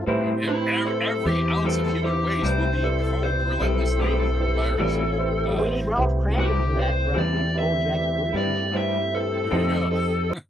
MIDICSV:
0, 0, Header, 1, 6, 480
1, 0, Start_track
1, 0, Key_signature, 0, "minor"
1, 0, Tempo, 786370
1, 47, Time_signature, 12, 3, 24, 8
1, 6308, End_track
2, 0, Start_track
2, 0, Title_t, "Lead electric guitar"
2, 0, Program_c, 0, 29
2, 298, Note_on_c, 0, 64, 86
2, 525, Note_off_c, 0, 64, 0
2, 529, Note_on_c, 0, 69, 70
2, 760, Note_off_c, 0, 69, 0
2, 775, Note_on_c, 0, 67, 68
2, 1003, Note_off_c, 0, 67, 0
2, 1013, Note_on_c, 0, 69, 77
2, 1243, Note_off_c, 0, 69, 0
2, 1252, Note_on_c, 0, 67, 69
2, 1482, Note_off_c, 0, 67, 0
2, 1493, Note_on_c, 0, 72, 77
2, 1723, Note_off_c, 0, 72, 0
2, 1733, Note_on_c, 0, 69, 73
2, 1962, Note_off_c, 0, 69, 0
2, 1972, Note_on_c, 0, 72, 73
2, 2202, Note_off_c, 0, 72, 0
2, 2209, Note_on_c, 0, 69, 63
2, 2441, Note_off_c, 0, 69, 0
2, 2449, Note_on_c, 0, 69, 65
2, 3384, Note_off_c, 0, 69, 0
2, 3904, Note_on_c, 0, 67, 67
2, 4129, Note_off_c, 0, 67, 0
2, 4146, Note_on_c, 0, 72, 68
2, 4370, Note_off_c, 0, 72, 0
2, 4382, Note_on_c, 0, 74, 75
2, 4608, Note_off_c, 0, 74, 0
2, 4631, Note_on_c, 0, 76, 61
2, 5085, Note_off_c, 0, 76, 0
2, 5110, Note_on_c, 0, 74, 61
2, 5332, Note_off_c, 0, 74, 0
2, 5352, Note_on_c, 0, 76, 64
2, 5573, Note_off_c, 0, 76, 0
2, 5584, Note_on_c, 0, 69, 76
2, 6308, Note_off_c, 0, 69, 0
2, 6308, End_track
3, 0, Start_track
3, 0, Title_t, "Upright piano"
3, 0, Program_c, 1, 0
3, 38, Note_on_c, 1, 64, 64
3, 42, Note_on_c, 1, 67, 67
3, 46, Note_on_c, 1, 71, 66
3, 50, Note_on_c, 1, 72, 79
3, 222, Note_off_c, 1, 64, 0
3, 224, Note_off_c, 1, 67, 0
3, 227, Note_off_c, 1, 71, 0
3, 228, Note_off_c, 1, 72, 0
3, 277, Note_on_c, 1, 64, 53
3, 281, Note_on_c, 1, 67, 45
3, 282, Note_on_c, 1, 71, 47
3, 288, Note_on_c, 1, 72, 57
3, 462, Note_off_c, 1, 64, 0
3, 464, Note_off_c, 1, 67, 0
3, 465, Note_off_c, 1, 71, 0
3, 467, Note_off_c, 1, 72, 0
3, 514, Note_on_c, 1, 64, 51
3, 518, Note_on_c, 1, 67, 46
3, 521, Note_on_c, 1, 71, 46
3, 523, Note_on_c, 1, 72, 62
3, 700, Note_off_c, 1, 64, 0
3, 703, Note_off_c, 1, 67, 0
3, 704, Note_off_c, 1, 71, 0
3, 705, Note_off_c, 1, 72, 0
3, 759, Note_on_c, 1, 64, 51
3, 765, Note_on_c, 1, 67, 49
3, 767, Note_on_c, 1, 71, 42
3, 773, Note_on_c, 1, 72, 50
3, 943, Note_off_c, 1, 64, 0
3, 946, Note_off_c, 1, 67, 0
3, 947, Note_off_c, 1, 71, 0
3, 950, Note_off_c, 1, 72, 0
3, 1000, Note_on_c, 1, 64, 50
3, 1003, Note_on_c, 1, 67, 48
3, 1010, Note_on_c, 1, 71, 44
3, 1013, Note_on_c, 1, 72, 51
3, 1183, Note_off_c, 1, 64, 0
3, 1185, Note_off_c, 1, 67, 0
3, 1188, Note_off_c, 1, 71, 0
3, 1190, Note_off_c, 1, 72, 0
3, 1232, Note_on_c, 1, 64, 51
3, 1235, Note_on_c, 1, 67, 47
3, 1241, Note_on_c, 1, 71, 43
3, 1246, Note_on_c, 1, 72, 58
3, 1419, Note_off_c, 1, 64, 0
3, 1421, Note_off_c, 1, 67, 0
3, 1424, Note_off_c, 1, 71, 0
3, 1426, Note_off_c, 1, 72, 0
3, 1480, Note_on_c, 1, 64, 47
3, 1484, Note_on_c, 1, 67, 45
3, 1489, Note_on_c, 1, 71, 46
3, 1493, Note_on_c, 1, 74, 46
3, 1663, Note_off_c, 1, 64, 0
3, 1665, Note_off_c, 1, 67, 0
3, 1668, Note_off_c, 1, 71, 0
3, 1670, Note_off_c, 1, 74, 0
3, 1723, Note_on_c, 1, 64, 53
3, 1727, Note_on_c, 1, 67, 49
3, 1730, Note_on_c, 1, 71, 53
3, 1736, Note_on_c, 1, 74, 58
3, 1905, Note_off_c, 1, 64, 0
3, 1907, Note_off_c, 1, 67, 0
3, 1908, Note_off_c, 1, 71, 0
3, 1911, Note_off_c, 1, 74, 0
3, 1958, Note_on_c, 1, 64, 47
3, 1964, Note_on_c, 1, 67, 43
3, 1967, Note_on_c, 1, 71, 41
3, 1970, Note_on_c, 1, 74, 53
3, 2142, Note_off_c, 1, 64, 0
3, 2145, Note_off_c, 1, 67, 0
3, 2147, Note_off_c, 1, 71, 0
3, 2148, Note_off_c, 1, 74, 0
3, 2203, Note_on_c, 1, 64, 42
3, 2203, Note_on_c, 1, 67, 47
3, 2209, Note_on_c, 1, 71, 41
3, 2210, Note_on_c, 1, 72, 55
3, 2385, Note_off_c, 1, 64, 0
3, 2385, Note_off_c, 1, 67, 0
3, 2388, Note_off_c, 1, 71, 0
3, 2388, Note_off_c, 1, 72, 0
3, 2437, Note_on_c, 1, 64, 43
3, 2442, Note_on_c, 1, 67, 41
3, 2446, Note_on_c, 1, 72, 53
3, 2447, Note_on_c, 1, 71, 46
3, 2622, Note_off_c, 1, 64, 0
3, 2624, Note_off_c, 1, 67, 0
3, 2626, Note_off_c, 1, 72, 0
3, 2627, Note_off_c, 1, 71, 0
3, 2679, Note_on_c, 1, 64, 48
3, 2685, Note_on_c, 1, 67, 42
3, 2687, Note_on_c, 1, 71, 49
3, 2691, Note_on_c, 1, 72, 53
3, 2863, Note_off_c, 1, 64, 0
3, 2866, Note_off_c, 1, 67, 0
3, 2867, Note_off_c, 1, 71, 0
3, 2869, Note_off_c, 1, 72, 0
3, 2919, Note_on_c, 1, 64, 57
3, 2922, Note_on_c, 1, 67, 53
3, 2926, Note_on_c, 1, 71, 49
3, 2929, Note_on_c, 1, 74, 60
3, 3103, Note_off_c, 1, 64, 0
3, 3104, Note_off_c, 1, 67, 0
3, 3106, Note_off_c, 1, 71, 0
3, 3108, Note_off_c, 1, 74, 0
3, 3158, Note_on_c, 1, 64, 56
3, 3161, Note_on_c, 1, 67, 53
3, 3164, Note_on_c, 1, 71, 53
3, 3170, Note_on_c, 1, 72, 65
3, 3342, Note_off_c, 1, 64, 0
3, 3344, Note_off_c, 1, 67, 0
3, 3346, Note_off_c, 1, 71, 0
3, 3348, Note_off_c, 1, 72, 0
3, 3399, Note_on_c, 1, 64, 59
3, 3403, Note_on_c, 1, 67, 49
3, 3407, Note_on_c, 1, 71, 50
3, 3410, Note_on_c, 1, 72, 66
3, 3583, Note_off_c, 1, 64, 0
3, 3585, Note_off_c, 1, 67, 0
3, 3587, Note_off_c, 1, 71, 0
3, 3588, Note_off_c, 1, 72, 0
3, 3643, Note_on_c, 1, 64, 60
3, 3644, Note_on_c, 1, 67, 52
3, 3651, Note_on_c, 1, 71, 49
3, 3653, Note_on_c, 1, 72, 60
3, 3825, Note_off_c, 1, 64, 0
3, 3826, Note_off_c, 1, 67, 0
3, 3829, Note_off_c, 1, 71, 0
3, 3830, Note_off_c, 1, 72, 0
3, 3880, Note_on_c, 1, 64, 43
3, 3888, Note_on_c, 1, 67, 42
3, 3890, Note_on_c, 1, 71, 38
3, 3893, Note_on_c, 1, 72, 53
3, 4064, Note_off_c, 1, 64, 0
3, 4068, Note_off_c, 1, 67, 0
3, 4069, Note_off_c, 1, 71, 0
3, 4070, Note_off_c, 1, 72, 0
3, 4118, Note_on_c, 1, 64, 45
3, 4121, Note_on_c, 1, 67, 47
3, 4126, Note_on_c, 1, 71, 46
3, 4131, Note_on_c, 1, 74, 53
3, 4302, Note_off_c, 1, 64, 0
3, 4304, Note_off_c, 1, 67, 0
3, 4307, Note_off_c, 1, 71, 0
3, 4309, Note_off_c, 1, 74, 0
3, 4359, Note_on_c, 1, 64, 46
3, 4363, Note_on_c, 1, 67, 38
3, 4366, Note_on_c, 1, 71, 42
3, 4371, Note_on_c, 1, 74, 52
3, 4543, Note_off_c, 1, 64, 0
3, 4545, Note_off_c, 1, 67, 0
3, 4547, Note_off_c, 1, 71, 0
3, 4549, Note_off_c, 1, 74, 0
3, 4604, Note_on_c, 1, 64, 53
3, 4609, Note_on_c, 1, 67, 48
3, 4611, Note_on_c, 1, 71, 46
3, 4615, Note_on_c, 1, 74, 56
3, 4786, Note_off_c, 1, 64, 0
3, 4788, Note_off_c, 1, 67, 0
3, 4789, Note_off_c, 1, 71, 0
3, 4791, Note_off_c, 1, 74, 0
3, 4845, Note_on_c, 1, 64, 47
3, 4851, Note_on_c, 1, 67, 47
3, 4853, Note_on_c, 1, 71, 47
3, 4857, Note_on_c, 1, 74, 52
3, 5026, Note_off_c, 1, 64, 0
3, 5029, Note_off_c, 1, 67, 0
3, 5030, Note_off_c, 1, 71, 0
3, 5032, Note_off_c, 1, 74, 0
3, 5092, Note_on_c, 1, 64, 44
3, 5097, Note_on_c, 1, 67, 41
3, 5100, Note_on_c, 1, 71, 41
3, 5102, Note_on_c, 1, 74, 52
3, 5270, Note_off_c, 1, 64, 0
3, 5272, Note_off_c, 1, 67, 0
3, 5274, Note_off_c, 1, 71, 0
3, 5275, Note_off_c, 1, 74, 0
3, 5333, Note_on_c, 1, 64, 44
3, 5335, Note_on_c, 1, 67, 42
3, 5337, Note_on_c, 1, 71, 44
3, 5341, Note_on_c, 1, 72, 50
3, 5511, Note_off_c, 1, 64, 0
3, 5512, Note_off_c, 1, 67, 0
3, 5512, Note_off_c, 1, 71, 0
3, 5514, Note_off_c, 1, 72, 0
3, 5569, Note_on_c, 1, 64, 43
3, 5576, Note_on_c, 1, 67, 46
3, 5578, Note_on_c, 1, 71, 42
3, 5581, Note_on_c, 1, 72, 52
3, 5748, Note_off_c, 1, 64, 0
3, 5752, Note_off_c, 1, 67, 0
3, 5753, Note_off_c, 1, 71, 0
3, 5755, Note_off_c, 1, 72, 0
3, 5806, Note_on_c, 1, 63, 54
3, 5811, Note_on_c, 1, 67, 50
3, 5813, Note_on_c, 1, 69, 51
3, 5819, Note_on_c, 1, 72, 66
3, 5987, Note_off_c, 1, 63, 0
3, 5989, Note_off_c, 1, 67, 0
3, 5991, Note_off_c, 1, 69, 0
3, 5994, Note_off_c, 1, 72, 0
3, 6047, Note_on_c, 1, 63, 47
3, 6047, Note_on_c, 1, 67, 44
3, 6052, Note_on_c, 1, 69, 48
3, 6056, Note_on_c, 1, 72, 50
3, 6228, Note_off_c, 1, 63, 0
3, 6228, Note_off_c, 1, 67, 0
3, 6230, Note_off_c, 1, 69, 0
3, 6232, Note_off_c, 1, 72, 0
3, 6282, Note_on_c, 1, 63, 55
3, 6285, Note_on_c, 1, 67, 47
3, 6308, Note_off_c, 1, 63, 0
3, 6308, Note_off_c, 1, 67, 0
3, 6308, End_track
4, 0, Start_track
4, 0, Title_t, "Tonewheel organ"
4, 0, Program_c, 2, 16
4, 44, Note_on_c, 2, 72, 70
4, 46, Note_on_c, 2, 67, 66
4, 47, Note_on_c, 2, 64, 68
4, 48, Note_on_c, 2, 60, 72
4, 2900, Note_off_c, 2, 72, 0
4, 2902, Note_off_c, 2, 64, 0
4, 2902, Note_off_c, 2, 67, 0
4, 2903, Note_off_c, 2, 60, 0
4, 2920, Note_on_c, 2, 65, 61
4, 2923, Note_on_c, 2, 60, 62
4, 2923, Note_on_c, 2, 80, 58
4, 2925, Note_on_c, 2, 61, 62
4, 3164, Note_off_c, 2, 65, 0
4, 3165, Note_off_c, 2, 60, 0
4, 3165, Note_off_c, 2, 80, 0
4, 3166, Note_off_c, 2, 61, 0
4, 3173, Note_on_c, 2, 60, 60
4, 3175, Note_on_c, 2, 57, 66
4, 3175, Note_on_c, 2, 64, 62
4, 3178, Note_on_c, 2, 67, 66
4, 5787, Note_off_c, 2, 60, 0
4, 5788, Note_off_c, 2, 57, 0
4, 5788, Note_off_c, 2, 64, 0
4, 5789, Note_off_c, 2, 67, 0
4, 5804, Note_on_c, 2, 75, 64
4, 5805, Note_on_c, 2, 60, 67
4, 5805, Note_on_c, 2, 67, 58
4, 5805, Note_on_c, 2, 69, 63
4, 6308, Note_off_c, 2, 60, 0
4, 6308, Note_off_c, 2, 67, 0
4, 6308, Note_off_c, 2, 69, 0
4, 6308, Note_off_c, 2, 75, 0
4, 6308, End_track
5, 0, Start_track
5, 0, Title_t, "Clean electric guitar"
5, 0, Program_c, 3, 27
5, 40, Note_on_c, 3, 45, 69
5, 46, Note_on_c, 3, 55, 73
5, 50, Note_on_c, 3, 60, 66
5, 50, Note_on_c, 3, 64, 86
5, 188, Note_off_c, 3, 45, 0
5, 190, Note_off_c, 3, 55, 0
5, 192, Note_off_c, 3, 60, 0
5, 192, Note_off_c, 3, 64, 0
5, 1003, Note_on_c, 3, 45, 53
5, 1006, Note_on_c, 3, 55, 55
5, 1013, Note_on_c, 3, 60, 55
5, 1021, Note_on_c, 3, 64, 59
5, 1149, Note_off_c, 3, 45, 0
5, 1150, Note_off_c, 3, 55, 0
5, 1154, Note_off_c, 3, 60, 0
5, 1158, Note_off_c, 3, 64, 0
5, 1477, Note_on_c, 3, 45, 63
5, 1484, Note_on_c, 3, 55, 68
5, 1486, Note_on_c, 3, 60, 59
5, 1488, Note_on_c, 3, 64, 73
5, 1626, Note_off_c, 3, 45, 0
5, 1629, Note_off_c, 3, 55, 0
5, 1630, Note_off_c, 3, 60, 0
5, 1631, Note_off_c, 3, 64, 0
5, 2199, Note_on_c, 3, 64, 50
5, 2208, Note_on_c, 3, 60, 41
5, 2214, Note_on_c, 3, 55, 42
5, 2347, Note_off_c, 3, 64, 0
5, 2351, Note_off_c, 3, 60, 0
5, 2354, Note_off_c, 3, 55, 0
5, 2440, Note_on_c, 3, 45, 45
5, 2448, Note_on_c, 3, 55, 49
5, 2451, Note_on_c, 3, 60, 55
5, 2456, Note_on_c, 3, 64, 54
5, 2587, Note_off_c, 3, 45, 0
5, 2592, Note_off_c, 3, 55, 0
5, 2593, Note_off_c, 3, 60, 0
5, 2595, Note_off_c, 3, 64, 0
5, 2918, Note_on_c, 3, 45, 60
5, 2923, Note_on_c, 3, 55, 59
5, 2928, Note_on_c, 3, 60, 68
5, 2929, Note_on_c, 3, 64, 67
5, 3066, Note_off_c, 3, 45, 0
5, 3069, Note_off_c, 3, 55, 0
5, 3072, Note_off_c, 3, 60, 0
5, 3072, Note_off_c, 3, 64, 0
5, 3875, Note_on_c, 3, 45, 48
5, 3883, Note_on_c, 3, 55, 54
5, 3887, Note_on_c, 3, 60, 60
5, 3891, Note_on_c, 3, 64, 56
5, 4025, Note_off_c, 3, 45, 0
5, 4029, Note_off_c, 3, 55, 0
5, 4031, Note_off_c, 3, 60, 0
5, 4033, Note_off_c, 3, 64, 0
5, 4359, Note_on_c, 3, 45, 58
5, 4360, Note_on_c, 3, 55, 67
5, 4366, Note_on_c, 3, 60, 65
5, 4368, Note_on_c, 3, 64, 68
5, 4507, Note_off_c, 3, 45, 0
5, 4507, Note_off_c, 3, 55, 0
5, 4510, Note_off_c, 3, 60, 0
5, 4512, Note_off_c, 3, 64, 0
5, 5082, Note_on_c, 3, 64, 49
5, 5090, Note_on_c, 3, 60, 49
5, 5096, Note_on_c, 3, 55, 39
5, 5229, Note_off_c, 3, 64, 0
5, 5233, Note_off_c, 3, 60, 0
5, 5236, Note_off_c, 3, 55, 0
5, 5320, Note_on_c, 3, 45, 45
5, 5330, Note_on_c, 3, 55, 52
5, 5331, Note_on_c, 3, 60, 47
5, 5339, Note_on_c, 3, 64, 49
5, 5468, Note_off_c, 3, 45, 0
5, 5473, Note_off_c, 3, 55, 0
5, 5473, Note_off_c, 3, 60, 0
5, 5478, Note_off_c, 3, 64, 0
5, 5803, Note_on_c, 3, 41, 59
5, 5805, Note_on_c, 3, 51, 57
5, 5808, Note_on_c, 3, 57, 66
5, 5809, Note_on_c, 3, 60, 70
5, 5949, Note_off_c, 3, 41, 0
5, 5950, Note_off_c, 3, 51, 0
5, 5952, Note_off_c, 3, 57, 0
5, 5953, Note_off_c, 3, 60, 0
5, 6308, End_track
6, 0, Start_track
6, 0, Title_t, "Fingered electric bass"
6, 0, Program_c, 4, 33
6, 45, Note_on_c, 4, 45, 76
6, 744, Note_off_c, 4, 45, 0
6, 766, Note_on_c, 4, 40, 70
6, 1464, Note_off_c, 4, 40, 0
6, 1483, Note_on_c, 4, 36, 70
6, 2183, Note_off_c, 4, 36, 0
6, 2205, Note_on_c, 4, 35, 86
6, 2904, Note_off_c, 4, 35, 0
6, 2929, Note_on_c, 4, 33, 73
6, 3626, Note_off_c, 4, 33, 0
6, 3651, Note_on_c, 4, 36, 75
6, 4347, Note_off_c, 4, 36, 0
6, 4373, Note_on_c, 4, 40, 63
6, 5069, Note_off_c, 4, 40, 0
6, 5089, Note_on_c, 4, 43, 75
6, 5787, Note_off_c, 4, 43, 0
6, 5811, Note_on_c, 4, 41, 72
6, 6308, Note_off_c, 4, 41, 0
6, 6308, End_track
0, 0, End_of_file